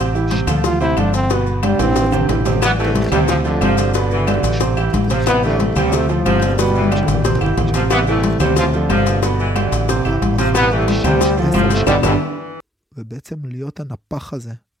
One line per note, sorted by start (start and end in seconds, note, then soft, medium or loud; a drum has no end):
0.00 0.42 A1 loud
0.15 0.28 E3 medium
0.15 0.28 E4 medium
0.15 0.28 G4 medium
0.15 high conga soft
0.15 maracas soft
0.30 0.45 C3 medium
0.30 0.45 C4 medium
0.30 0.45 C5 loud
0.30 cowbell medium
0.30 high conga loud
0.30 low agogo medium
0.30 maracas soft
0.47 0.93 D2 loud
0.47 0.75 F3 medium
0.47 0.75 F4 medium
0.47 0.75 A4 medium
0.47 cowbell medium
0.47 high conga soft
0.47 low conga medium
0.47 low agogo loud
0.47 claves medium
0.47 maracas medium
0.64 0.80 F4 loud
0.64 cowbell loud
0.64 high conga soft
0.64 maracas medium
0.80 0.94 C3 medium
0.80 0.94 C4 loud
0.80 1.00 E4 loud
0.80 0.94 C5 loud
0.80 high conga soft
0.80 low agogo medium
0.80 maracas soft
0.97 1.74 G1 medium
0.97 1.24 F3 medium
0.97 1.14 D4 medium
0.97 1.25 F4 medium
0.97 1.25 A4 medium
0.97 cowbell medium
0.97 high conga medium
0.97 low timbale medium
0.97 low agogo loud
0.97 claves medium
0.97 maracas soft
1.14 1.34 C4 loud
1.14 cowbell medium
1.14 maracas medium
1.30 1.57 B2 medium
1.30 1.57 B3 medium
1.30 1.47 B3 medium
1.30 1.58 B4 medium
1.30 cowbell loud
1.30 high conga soft
1.30 low agogo medium
1.30 maracas medium
1.46 1.64 D3 soft
1.46 high conga soft
1.46 maracas soft
1.63 1.77 D3 medium
1.63 1.81 G3 medium
1.63 1.77 D4 medium
1.63 1.77 G4 medium
1.63 cowbell medium
1.63 high conga loud
1.63 low agogo loud
1.63 claves medium
1.63 maracas soft
1.79 2.26 A1 loud
1.79 2.07 E3 medium
1.79 2.27 C4 loud
1.79 2.07 E4 medium
1.79 2.07 G4 medium
1.79 cowbell medium
1.79 high conga medium
1.79 high timbale medium
1.79 low agogo medium
1.79 maracas medium
1.96 cowbell loud
1.96 high timbale medium
1.96 maracas medium
2.12 2.26 C3 medium
2.12 2.27 C4 medium
2.12 2.27 C5 medium
2.12 low conga medium
2.12 high timbale medium
2.12 low agogo loud
2.12 claves medium
2.12 maracas soft
2.29 3.06 A1 medium
2.29 2.43 E3 medium
2.29 2.43 E4 medium
2.29 2.43 G4 medium
2.29 cowbell medium
2.29 low conga loud
2.29 low timbale medium
2.29 low agogo medium
2.29 maracas soft
2.45 2.59 C3 medium
2.45 2.60 C4 medium
2.45 2.60 C5 medium
2.45 cowbell medium
2.45 low conga medium
2.45 low timbale loud
2.45 maracas medium
2.62 2.71 E3 medium
2.62 2.79 E3 medium
2.62 3.10 G3 medium
2.62 2.70 B3 loud
2.62 cowbell loud
2.62 high conga soft
2.62 low agogo loud
2.62 claves medium
2.62 maracas loud
2.78 3.26 C3 medium
2.78 2.96 E3 medium
2.78 3.06 E3 medium
2.78 3.26 E3 medium
2.78 3.10 A3 loud
2.78 3.06 E4 medium
2.78 3.06 G4 medium
2.78 high conga soft
2.78 maracas soft
2.95 cowbell medium
2.95 high conga loud
2.95 low agogo medium
2.95 maracas soft
3.11 3.58 D2 loud
3.11 3.39 C3 loud
3.11 3.39 C3 medium
3.11 3.19 G3 loud
3.11 3.39 C4 loud
3.11 3.39 C5 medium
3.11 cowbell medium
3.11 high conga soft
3.11 low conga medium
3.11 low agogo loud
3.11 claves medium
3.11 maracas medium
3.28 3.44 A2 medium
3.28 3.91 C3 medium
3.28 3.35 F3 loud
3.28 cowbell loud
3.28 high conga soft
3.28 maracas medium
3.44 3.91 F2 medium
3.44 3.91 A2 medium
3.44 3.75 D3 medium
3.44 3.58 F3 medium
3.44 3.59 F4 medium
3.44 3.59 A4 medium
3.44 high conga soft
3.44 low agogo medium
3.44 maracas soft
3.61 4.38 G1 medium
3.61 3.89 C3 medium
3.61 3.88 F3 medium
3.61 3.89 C4 medium
3.61 3.89 C5 medium
3.61 cowbell medium
3.61 high conga medium
3.61 low agogo loud
3.61 claves medium
3.61 maracas soft
3.77 4.74 G2 medium
3.77 4.74 B2 medium
3.77 4.73 D3 medium
3.77 cowbell medium
3.77 maracas medium
3.94 4.22 B2 medium
3.94 4.22 B3 loud
3.94 4.22 B4 medium
3.94 cowbell loud
3.94 high conga soft
3.94 low agogo medium
3.94 maracas loud
4.11 4.73 E3 medium
4.11 high conga soft
4.11 maracas soft
4.27 4.55 D3 medium
4.27 4.55 D4 medium
4.27 4.55 G4 medium
4.27 cowbell medium
4.27 high conga loud
4.27 low agogo loud
4.27 claves medium
4.27 maracas soft
4.43 4.90 A1 loud
4.43 cowbell medium
4.43 low agogo loud
4.43 maracas medium
4.60 4.74 C3 medium
4.60 4.74 C4 medium
4.60 4.74 C5 medium
4.60 cowbell loud
4.60 high conga soft
4.60 maracas loud
4.77 5.04 E3 medium
4.77 5.04 E4 medium
4.77 5.05 G4 medium
4.77 high conga soft
4.77 low agogo loud
4.77 claves medium
4.77 maracas soft
4.93 5.70 A1 loud
4.93 cowbell medium
4.93 high conga medium
4.93 low agogo medium
4.93 maracas soft
5.10 5.37 C3 medium
5.10 5.19 F3 medium
5.10 5.37 C4 medium
5.10 5.37 C5 loud
5.10 cowbell medium
5.10 high conga soft
5.10 maracas medium
5.26 5.35 E3 loud
5.26 5.44 E3 loud
5.26 5.76 G3 medium
5.26 5.43 B3 loud
5.26 cowbell loud
5.26 high conga soft
5.26 low agogo loud
5.26 claves medium
5.26 maracas medium
5.43 5.90 C3 medium
5.43 5.61 E3 medium
5.43 5.70 E3 medium
5.43 5.90 E3 medium
5.43 5.75 A3 loud
5.43 5.71 E4 medium
5.43 5.71 G4 medium
5.43 high conga soft
5.43 maracas soft
5.59 cowbell medium
5.59 high conga loud
5.59 low agogo medium
5.59 maracas soft
5.76 6.22 D2 loud
5.76 6.03 C3 medium
5.76 6.03 C3 loud
5.76 5.92 G3 loud
5.76 6.03 C4 loud
5.76 6.04 C5 loud
5.76 cowbell medium
5.76 high conga soft
5.76 low conga medium
5.76 low agogo loud
5.76 claves medium
5.76 maracas medium
5.92 6.10 C3 medium
5.92 6.10 F3 medium
5.92 6.10 A3 loud
5.92 cowbell loud
5.92 high conga soft
5.92 maracas medium
6.09 6.56 A2 medium
6.09 6.56 C3 medium
6.09 6.23 F3 medium
6.09 6.43 F3 loud
6.09 6.23 F4 medium
6.09 6.23 A4 medium
6.09 high conga soft
6.09 low agogo medium
6.09 maracas soft
6.25 7.03 G1 medium
6.25 6.53 C3 medium
6.25 6.52 F3 medium
6.25 6.53 C4 medium
6.25 6.53 C5 medium
6.25 cowbell medium
6.25 high conga medium
6.25 low agogo loud
6.25 claves medium
6.25 maracas soft
6.42 7.38 B2 medium
6.42 7.38 D3 medium
6.42 7.38 G3 loud
6.42 cowbell medium
6.42 maracas medium
6.58 6.86 B2 medium
6.58 6.86 B3 loud
6.58 6.86 B4 loud
6.58 cowbell loud
6.58 high conga medium
6.58 low agogo medium
6.58 maracas loud
6.70 high conga medium
6.75 7.37 E3 medium
6.75 maracas soft
6.81 high conga loud
6.91 7.19 D3 medium
6.91 7.19 D4 medium
6.91 7.19 G4 medium
6.91 cowbell medium
6.91 high conga medium
6.91 low agogo loud
6.91 claves medium
6.91 maracas soft
7.03 low conga loud
7.08 7.39 A1 loud
7.08 cowbell medium
7.08 low agogo loud
7.08 maracas medium
7.14 low conga loud
7.24 7.38 C3 medium
7.24 7.39 C4 medium
7.24 7.39 C5 medium
7.24 cowbell loud
7.24 low conga loud
7.24 maracas medium
7.35 low conga medium
7.41 7.57 G1 medium
7.41 7.68 E3 medium
7.41 7.68 E4 medium
7.41 7.69 G4 medium
7.41 low agogo loud
7.41 claves medium
7.41 maracas soft
7.46 low conga medium
7.57 8.34 A1 medium
7.57 cowbell medium
7.57 low conga loud
7.57 low timbale medium
7.57 low agogo medium
7.57 maracas soft
7.69 low conga loud
7.74 8.02 C3 medium
7.74 7.83 F3 medium
7.74 8.02 C4 medium
7.74 8.02 C5 medium
7.74 cowbell medium
7.74 maracas medium
7.80 low conga medium
7.90 7.99 E3 loud
7.90 8.07 E3 medium
7.90 8.40 G3 medium
7.90 7.99 B3 loud
7.90 cowbell loud
7.90 high conga soft
7.90 low agogo loud
7.90 claves medium
7.90 maracas medium
8.07 8.54 C3 medium
8.07 8.24 E3 medium
8.07 8.35 E3 medium
8.07 8.54 E3 medium
8.07 8.39 A3 loud
8.07 8.35 E4 medium
8.07 8.35 G4 medium
8.07 high conga soft
8.07 maracas soft
8.23 cowbell medium
8.23 high conga loud
8.23 low agogo medium
8.23 maracas soft
8.40 8.86 D2 loud
8.40 8.67 C3 medium
8.40 8.68 C3 loud
8.40 8.56 G3 medium
8.40 8.68 C4 medium
8.40 8.68 C5 loud
8.40 cowbell medium
8.40 high conga soft
8.40 low conga medium
8.40 low agogo loud
8.40 claves medium
8.40 maracas medium
8.56 8.73 A2 medium
8.56 9.19 C3 medium
8.56 8.65 F3 loud
8.56 cowbell loud
8.56 high conga soft
8.56 low conga medium
8.56 maracas loud
8.73 9.20 F2 medium
8.73 9.20 A2 medium
8.73 9.04 D3 loud
8.73 8.87 F3 medium
8.73 8.87 F4 medium
8.73 8.87 A4 medium
8.73 high conga soft
8.73 low agogo medium
8.73 maracas soft
8.89 9.66 G1 medium
8.89 9.17 C3 medium
8.89 9.17 F3 medium
8.89 9.17 C4 medium
8.89 9.17 C5 medium
8.89 cowbell medium
8.89 high conga medium
8.89 low timbale medium
8.89 low agogo loud
8.89 claves medium
8.89 maracas soft
9.06 10.02 G2 medium
9.06 10.02 B2 medium
9.06 10.02 D3 medium
9.06 cowbell medium
9.06 maracas medium
9.23 9.50 B2 medium
9.23 9.50 B3 loud
9.23 9.50 B4 medium
9.23 cowbell loud
9.23 high conga soft
9.23 low agogo medium
9.23 maracas medium
9.39 10.01 E3 medium
9.39 high conga soft
9.39 maracas soft
9.55 9.83 D3 medium
9.55 9.83 D4 medium
9.55 9.83 G4 medium
9.55 cowbell medium
9.55 high conga loud
9.55 low agogo loud
9.55 claves medium
9.55 maracas soft
9.72 10.03 A1 loud
9.72 cowbell medium
9.72 low agogo medium
9.72 maracas medium
9.89 10.02 C3 loud
9.89 10.02 C4 medium
9.89 10.03 C5 medium
9.89 cowbell loud
9.89 high conga soft
9.89 maracas medium
10.05 10.21 G1 medium
10.05 10.32 E3 medium
10.05 10.33 E4 medium
10.05 10.33 G4 medium
10.05 high conga soft
10.05 low agogo loud
10.05 claves medium
10.05 maracas soft
10.22 10.99 A1 loud
10.22 cowbell medium
10.22 high conga medium
10.22 low agogo medium
10.22 maracas soft
10.38 10.65 C3 loud
10.38 10.47 F3 medium
10.38 10.66 C4 loud
10.38 10.66 C5 medium
10.38 cowbell medium
10.38 high conga soft
10.38 maracas medium
10.55 10.63 E3 medium
10.55 10.72 E3 medium
10.55 11.04 G3 medium
10.55 10.70 B3 loud
10.55 cowbell loud
10.55 high conga soft
10.55 low agogo loud
10.55 claves medium
10.55 maracas medium
10.71 11.05 C3 medium
10.71 10.98 E3 medium
10.71 10.89 E3 medium
10.71 11.18 E3 medium
10.71 11.05 A3 loud
10.71 10.99 E4 medium
10.71 10.99 G4 medium
10.71 high conga soft
10.71 maracas soft
10.88 cowbell medium
10.88 high conga loud
10.88 low agogo medium
10.88 maracas soft
11.04 11.50 D2 loud
11.04 11.31 C3 medium
11.04 11.32 C3 loud
11.04 11.38 C3 medium
11.04 11.38 G3 loud
11.04 11.32 C4 loud
11.04 11.32 C5 loud
11.04 cowbell medium
11.04 high conga soft
11.04 low conga loud
11.04 low agogo loud
11.04 claves medium
11.04 maracas medium
11.21 cowbell loud
11.21 high conga soft
11.21 maracas loud
11.37 11.85 A2 medium
11.37 11.85 C3 medium
11.37 11.51 F3 medium
11.37 11.71 F3 loud
11.37 11.51 F4 medium
11.37 11.51 A4 medium
11.37 high conga soft
11.37 low agogo medium
11.37 maracas soft
11.53 11.84 G1 medium
11.53 11.81 C3 medium
11.53 11.80 F3 medium
11.53 11.81 C4 loud
11.53 11.81 C5 medium
11.53 cowbell medium
11.53 high conga medium
11.53 low timbale medium
11.53 low agogo loud
11.53 claves medium
11.53 maracas soft
11.70 11.86 A3 loud
11.70 cowbell medium
11.70 maracas medium
11.86 11.99 G1 loud
11.86 11.95 B2 loud
11.86 11.96 D3 loud
11.86 11.98 G3 loud
11.86 11.95 G3 loud
11.86 11.98 B3 loud
11.86 11.98 D4 loud
11.86 cowbell loud
11.86 low conga loud
11.86 high timbale loud
11.86 claves loud
11.86 maracas loud
12.03 12.16 G1 loud
12.03 12.12 B2 loud
12.03 12.12 D3 loud
12.03 12.60 E3 medium
12.03 12.14 G3 loud
12.03 12.12 G3 medium
12.03 12.14 B3 loud
12.03 12.14 D4 loud
12.03 cowbell loud
12.03 low conga loud
12.03 high timbale loud
12.03 claves loud
12.03 maracas loud